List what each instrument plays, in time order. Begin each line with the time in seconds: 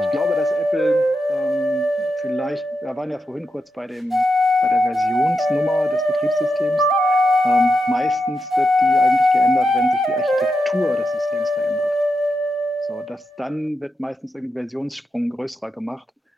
Already playing: native american-style wooden flute D5
0.79 native american-style wooden flute C5
1.14 native american-style wooden flute D5
4.12 native american-style wooden flute F#5
4.93 native american-style wooden flute F#5
5.39 native american-style wooden flute D5
5.94 native american-style wooden flute D#5
6.06 native american-style wooden flute D5
6.79 celesta D6
6.91 native american-style wooden flute G5
6.98 native american-style wooden flute F#5
8.52 native american-style wooden flute F#5
9.62 native american-style wooden flute G5
9.78 native american-style wooden flute F#5
9.93 native american-style wooden flute G5
10.04 native american-style wooden flute D#5
10.18 native american-style wooden flute D5
10.28 native american-style wooden flute C5
10.40 native american-style wooden flute D#5
10.53 native american-style wooden flute D5